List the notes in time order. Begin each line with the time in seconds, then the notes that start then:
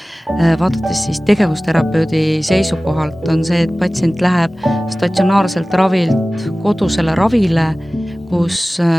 0.27 D2 D5 F#5 A5
0.68 A2
0.83 D5 G5
1.05 D3
1.38 F#3 F#5
1.74 A2 A4 D5 F#5
2.48 E2 G#4 B4 E5
2.85 B2 C#5
3.22 E3 E4 G#4 B4
3.60 G#3
3.96 B2
4.63 A2 D5 F#5 A5
5.01 F#3
5.17 D5 G5
5.38 D4
5.70 A4 F#5
6.08 A2 G4 C#5 E5
6.45 E3
6.83 D2
7.17 A2
7.54 D3
7.93 A3
8.31 F#2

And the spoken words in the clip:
äh, vaadates siis tegevusterapeudi seisukohalt, on see, et patsient läheb statsionaarselt ravilt kodusele ravile äh, kus,